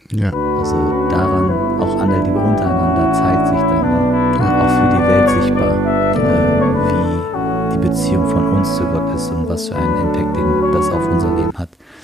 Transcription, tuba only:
0.31 1.51 D2 soft
1.49 2.66 G1 soft
2.66 3.83 A1 soft
3.82 4.97 B1 soft
4.98 6.16 G1 medium
6.15 7.05 F#1 soft
7.33 9.40 A1 soft
9.74 10.88 D2 soft
10.92 11.51 G1 soft

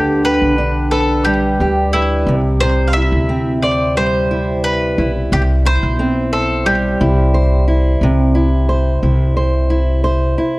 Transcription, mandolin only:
0.00 0.22 G4 medium
0.25 0.91 B4 medium
0.91 1.23 A4 medium
1.25 1.93 G4 medium
1.93 2.40 E4 medium
2.61 2.89 C5 loud
2.88 2.95 F5 medium
2.93 3.58 E5 loud
3.63 3.94 D5 medium
3.97 4.64 C5 medium
4.64 5.11 B4 medium
5.33 5.42 G4 medium
5.67 6.32 C5 medium
6.33 6.67 A4 medium
6.66 7.64 G4 medium

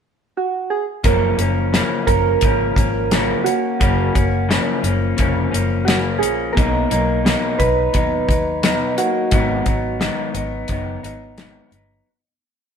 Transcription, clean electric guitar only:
1.04 1.38 F#2 medium
1.04 1.39 C#3 medium
1.04 1.39 F3 medium
1.04 1.39 A#3 medium
1.04 1.37 C#4 medium
1.39 1.72 F3 soft
1.39 1.73 A#3 soft
1.39 1.73 C#4 medium
1.72 2.07 F#2 medium
1.72 2.08 C#3 medium
1.72 2.08 F3 medium
1.72 2.08 A#3 medium
1.72 2.06 C#4 medium
2.07 2.42 F3 soft
2.07 2.43 A#3 soft
2.07 2.42 C#4 soft
2.42 2.77 C#3 soft
2.42 2.78 F3 soft
2.42 2.78 A#3 soft
2.42 2.76 C#4 medium
2.78 3.11 F3 soft
2.78 3.12 A#3 soft
2.78 3.12 C#4 soft
3.12 3.46 F#2 medium
3.12 3.46 C#3 medium
3.12 3.47 F3 medium
3.12 3.46 A#3 medium
3.12 3.44 C#4 medium
3.45 3.80 A#3 soft
3.45 3.80 C#4 soft
3.80 4.15 F#2 medium
3.80 4.15 C#3 medium
3.80 4.15 A#3 medium
3.80 4.13 C#4 medium
4.14 4.49 A#3 soft
4.14 4.49 C#4 soft
4.49 4.84 F#2 medium
4.49 4.84 C#3 medium
4.49 4.83 F3 medium
4.49 4.82 A#3 medium
4.49 4.81 C#4 medium
4.82 5.17 F3 soft
4.82 5.18 A#3 soft
4.82 5.18 C#4 medium
5.17 5.52 C#3 medium
5.17 5.53 F3 medium
5.17 5.51 A#3 medium
5.17 5.50 C#4 medium
5.51 5.88 F3 soft
5.51 5.87 A#3 soft
5.51 5.87 C#4 medium
5.86 6.21 F#2 medium
5.86 6.22 C#3 medium
5.86 6.21 A#3 medium
5.86 6.19 C#4 medium
6.20 6.56 F3 soft
6.20 6.56 A#3 soft
6.20 6.56 C#4 medium
6.55 6.90 B2 medium
6.55 6.91 F#3 medium
6.55 6.91 A#3 medium
6.55 6.89 D#4 medium
6.90 7.25 F#3 soft
6.90 7.25 A#3 soft
6.90 7.25 D#4 medium
7.25 7.60 B2 medium
7.25 7.60 F#3 medium
7.25 7.60 A#3 medium
7.25 7.59 D#4 medium
7.60 7.94 F#3 soft
7.60 7.95 D#4 soft
7.93 8.28 B2 soft
7.93 8.29 F#3 medium
7.93 8.27 D#4 medium
8.28 8.62 F#3 soft
8.28 8.63 D#4 soft
8.63 8.98 B2 medium
8.63 8.98 F#3 medium
8.63 8.96 D#4 medium
8.97 9.31 F#3 soft
8.97 9.33 A#3 soft
8.97 9.32 D#4 soft
9.31 9.66 G#2 medium
9.31 9.67 D#3 medium
9.31 9.67 F#3 medium
9.31 9.66 B3 medium
9.31 9.64 D#4 medium
9.66 10.00 F#3 soft
9.66 10.00 B3 soft
9.66 10.00 D#4 soft
10.00 10.35 G#2 medium
10.00 10.35 D#3 medium
10.00 10.35 F#3 medium
10.00 10.35 B3 medium
10.00 10.33 D#4 medium
10.34 10.69 F#3 soft
10.34 10.70 B3 soft
10.34 10.69 D#4 medium
10.69 11.04 D#3 soft
10.69 11.04 F#3 soft
10.69 11.03 B3 medium
10.69 11.02 D#4 medium
11.03 11.37 F#3 soft
11.03 11.38 B3 soft
11.03 11.38 D#4 medium
11.37 11.72 G#2 medium
11.37 11.73 D#3 medium
11.37 11.73 F#3 medium
11.37 11.73 B3 medium
11.37 11.72 D#4 medium
11.73 12.08 F#3 soft
11.73 12.08 B3 soft
11.73 12.07 D#4 soft

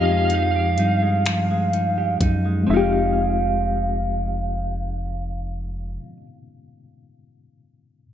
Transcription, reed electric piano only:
0.00 2.64 F3 medium
0.00 2.64 C4 medium
0.00 2.65 D#4 medium
0.00 2.66 F4 medium
0.00 2.67 G4 medium
2.63 5.91 G#3 medium
2.63 5.94 C4 medium
2.70 5.97 D#4 medium
2.70 6.01 F4 medium
2.77 6.04 G4 medium

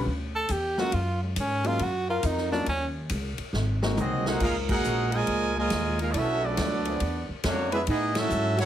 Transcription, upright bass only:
0.06 0.48 D2 medium
0.49 0.92 E2 medium
0.93 1.35 F#2 loud
1.36 1.79 G#2 medium
1.79 2.22 F#2 medium
2.23 2.65 F2 loud
2.67 3.09 D#2 medium
3.10 3.37 C#2 loud
3.38 muted upright bass stroke soft
3.53 3.95 G#1 medium
3.97 4.39 C2 medium
4.40 4.82 C#2 loud
4.84 5.26 A#1 medium
5.27 5.69 C#2 medium
5.71 6.13 D#2 medium
6.14 6.56 B1 medium
6.57 6.99 D2 loud
7.00 7.27 E2 loud
7.29 muted upright bass stroke soft
7.44 7.86 F2 loud
7.87 8.29 A2 medium
8.31 8.65 G#2 loud

